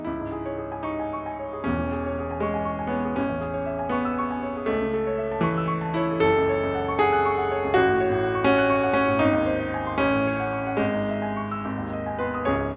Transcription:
grand piano
0.04 C#2 E4
0.20 G#2
0.32 G#4
0.45 C#5
0.58 G#4
0.72 G#5
0.83 D#4 C#6
1.00 G#5
1.13 C#6
1.26 G#5
1.39 C#5
1.53 G#4
1.64 E1 E2 C#4
1.79 E3
1.92 G#4
2.06 C#5
2.19 G#4
2.31 G#5
2.40 G#3 C#6
2.54 G#5
2.65 C#6
2.79 G#5
2.87 B3 C#5
3.05 G#4
3.16 A1 C#4
3.30 E2
3.41 G#4
3.54 C#5
3.66 E5
3.79 G#5
3.89 B3 C#6
4.05 E6
4.19 C#6
4.31 G#5
4.43 C#5
4.57 G#4
4.66 C#2 A3
4.81 C#3
4.93 A4
5.07 C#5
5.18 E5
5.32 A5
5.41 E3 C#6
5.58 E6
5.68 C#6
5.81 A5
5.94 E4 C#5
6.11 A4
6.20 F#1 A4
6.36 C#2
6.49 C#5
6.63 C#2
6.75 F#5
6.88 C#6
6.99 G#4 F#5
7.13 F#6
7.26 C#6
7.38 F#5
7.51 C#5
7.64 C#2
7.74 A1 F#4
7.88 A2
8.00 C#5
8.10 A2
8.23 F#5
8.35 C#6
8.44 C#4 F#5
8.58 F#6
8.70 C#6
8.83 F#5
8.93 C#4 C#5
9.08 A2
9.19 G#1 D#4
9.33 D#2
9.46 C5
9.59 D#5
9.74 G#5
9.87 C6
9.98 A1 C#4
10.14 A2
10.27 C#5
10.40 F#5
10.54 C#6
10.67 F#5
10.77 G#1 G#3
10.94 G#2
11.09 E5
11.22 G#5
11.37 C#6
11.51 E6
11.65 G#1
11.78 D#2
11.93 D#5
12.06 G#5
12.19 B3 B4 C6
12.34 D#6
12.45 C#1 C#2 C#4 G#4 C#5

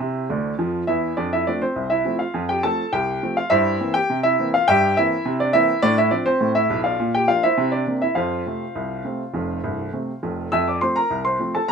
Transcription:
upright piano
Already playing: E4 C5 E5
0.00 C3
0.30 D2 D3
0.58 F2 F3
0.87 E2 E3 E4 E5
1.17 F2 D4 D5
1.33 E4 E5
1.47 F3 A3 C4 D4 D5
1.62 C4 C5
1.76 C2
1.90 E4 E5
2.05 F3 A3 C4
2.19 F4 F5
2.34 F2
2.49 G4 G5
2.63 F3 A3 C4 A4 A5
2.93 C2 G4 G5
3.23 F3 A3 C4
3.37 F4 F5
3.50 G2 E4 C5 E5
3.80 E3 A#3 C4
3.94 G4 G5
4.10 C3
4.23 E4 E5
4.39 E3 A#3 C4
4.54 F4 F5
4.68 G2 G4 E5 G5
4.97 E3 A#3 C4 E4 E5
5.25 C3
5.40 D4 D5
5.53 E3 A#3 C4 E4 E5
5.82 A2 D4 D5
5.98 E4 E5
6.11 F3 C4 D4 D5
6.26 C4 C5
6.41 A2
6.55 E4 E5
6.70 B1 B2
6.84 F4 D5 F5
7.00 A#2
7.15 G4 G5
7.28 F3 A#3 D4 F4 F5
7.43 E4 C5 E5
7.57 C3
7.72 D4 D5
7.87 C3 A#3 C4
8.02 E4 E5
8.15 F2 F4 C5 F5
8.46 C3 A3 C4
8.75 C2
9.04 C3 A3 C4
9.34 F1 F2
9.64 C1 C2
9.93 C3 A3 C4
10.23 F1 F2
10.52 F2 E5 E6
10.68 D5 D6
10.81 F3 A3 C4 C5 C6
10.96 A#4 A#5
11.10 C2
11.25 C5 C6
11.39 F3 A3 C4
11.55 A4 A5
11.68 A#5

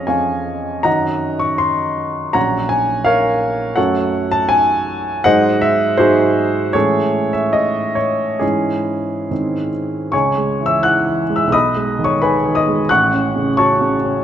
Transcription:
upright piano
Already playing: F2 F3 C#4 G#4 C#5 D#5 F5
0.07 F2 F3 C#4 G#4 C#5 F5 G#5
0.83 F#2 D#3 C#4 F#4 D#5 F#5 A#5
1.39 C#6
1.58 C6
2.33 A#1 F#3 C#4 F#4 C#5 F#5 A#5
2.69 G#5
3.05 A#4 C#5 F5
3.76 F#2 F#3 A3 F#4 A4 C#5 F#5
4.32 A5
4.49 G#5
5.24 G#2 F#3 G#3 D#4 C5 D#5 F#5
5.61 E5
5.97 G#2 F#3 G#3 D#4 F#4 G#4 C5
6.73 A2 E3 G#3 C#4 G#4 A4 C#5
7.33 E5
7.53 D#5
7.95 C#5
8.39 G#2 E3 G#3 C#4 E4 G#4
9.30 G#2 D#3 G#3 C4
10.12 C#2 C#5 G#5 C#6
10.37 G#3
10.61 E3
10.66 E5 E6
10.83 E4 F#5 F#6
11.07 E3
11.29 G#3
11.36 E5 E6
11.47 B1
11.52 D#5 B5 D#6
11.76 G#3
11.99 D#3
12.04 C#5 C#6
12.22 G#4 B4 G#5 B5
12.45 D#3
12.55 D#5 D#6
12.67 G#3
12.89 A1 F#5 C#6 F#6
13.14 C#4
13.35 C#3
13.57 F#4 C#5 A5 C#6
13.81 C#3
14.04 C#4

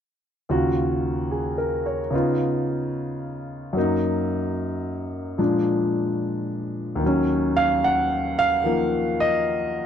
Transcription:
grand piano
0.49 D#2 C#3 F4 F#4
1.31 G#4
1.58 A#4
1.86 C#5
2.11 C#3 B3 D#4
2.15 F4
3.73 F#2 F#3 A#3
3.78 D#4
5.38 A#2 F3 G#3 D4
6.95 D#2 D#3
7.03 F#3 C#4
7.57 F5
7.84 F#5
8.39 F5
8.64 D#3 F3 A#3
9.20 D#5

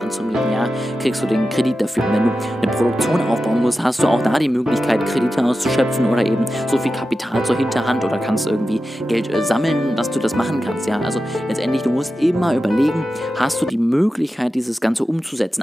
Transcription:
grand piano
Already playing: G3 D4 F4 A4 B4
0.34 C3 A3 D4 E4 C5
1.20 G4 E5
1.34 D5
1.53 E4 C5
1.98 A2 A3 B3 G4 B4
2.06 C4
2.66 A2 A3 C4 G4 D5
2.98 D3 A3 C4 E4 F#4 B4
3.99 D3 D4 E4 F#4 C5
4.66 D3 D4 E4 F4 A4 B4
4.99 G3 D4 F4 A4 B4
5.65 C3 A3 D4 E4 C5
6.35 E4 C5
6.54 G4 E5
6.68 B4 G5
6.87 C5 A5
7.34 A2 A3 C4 G4 B4
7.68 C5 A5
7.87 B4 G5
8.00 G4 E5
8.20 E4 C5
8.34 D3 F#3 C4
9.00 D3 F#3 C4
9.34 D5
9.66 D3 F3 B3 D5
10.00 C5
10.32 G2 F3 B3 B4
10.68 A4
10.99 C3 E3 A3 G4
11.35 A4
11.68 D5
12.34 A2 G3 C4
12.70 B4
12.88 A4
13.02 B4
13.21 C5
13.54 C5

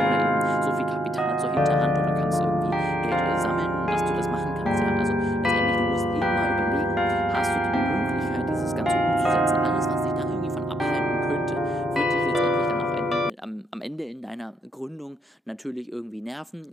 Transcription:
church bells
Already playing: G#3
0.00 D#4 C5 F5
1.18 D#5
1.57 D3 D5
2.33 F4
2.72 G5
3.12 F4 C5 F5
3.88 G#5
4.65 G3 G5
5.45 F4 B5
6.22 F4 B4 G5
6.97 F5
7.35 G5
7.74 C4 G5
8.48 D#4
8.86 F5
9.25 D#4 C5 D#5
10.80 D4 G5
11.56 F4
11.96 B5
12.35 F4 B4 D6
13.12 D6

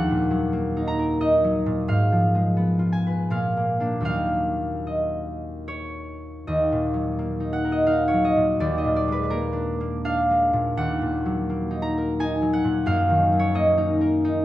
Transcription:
harp
Already playing: D#2 A#3 A#4 F#5
0.11 A#2
0.31 F#3
0.53 A#3
0.77 D#4
0.88 A#5
0.99 A#4
1.21 D#4 D#5
1.44 F#3
1.66 A#2
1.88 G#2 F5
2.12 F3
2.35 G#3
2.57 B3
2.79 F4
2.92 G#5
3.07 B4
3.30 A#2 F5
3.57 A#3
3.80 A#3 D4
4.01 D#2 F#3 A#3 D#4
4.05 F5
4.87 D#5
5.68 C#5
6.47 D#2 D#5
6.72 A#2
6.94 F#3
7.19 A#3
7.40 D#4
7.53 F#5
7.65 A#4
7.72 D#5
7.87 D#4 F5
8.08 C#5
8.14 F#3
8.25 D#5
8.36 A#2
8.60 D#2 D5
8.78 D#5
8.84 A#2
8.96 D5
9.08 G#3
9.12 B4
9.23 B4
9.30 A#3 A#4
9.53 D4
9.80 A#3
10.05 D4 F5
10.30 G#3
10.53 A#2
10.77 D#2 F#5
11.02 A#2
11.26 F#3
11.50 A#3
11.71 D#4
11.82 A#5
11.98 A#4
12.20 D#4 G#5
12.42 F#3
12.53 F#5
12.64 A#2
12.86 F#2 F5
13.10 D#3
13.33 F#3
13.39 C#5
13.54 A#3 D#5
13.78 D#4
14.01 A#4
14.25 D#4

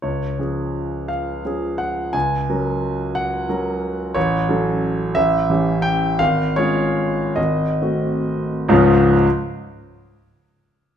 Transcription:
grand piano
0.02 C#2 C#5
0.39 F3 C#4 G#4
1.08 F5
1.45 F3 C#4 G#4
1.78 F#5
2.13 C#2 G#5
2.50 F#3 C#4 A#4
3.15 F#5
3.49 F#3 C#4 A#4
4.14 A1 C#5
4.49 F#3 C#4 A4
5.15 A1 E5
5.50 E3 C#4 G4
5.82 G5
6.19 G#1 F5
6.56 G#3 C#4 F4 C#5
7.36 G#1 D#5
7.81 A3 C4 F#4
8.69 C#2 G#2 F3 G#3 C#4 F4 F5

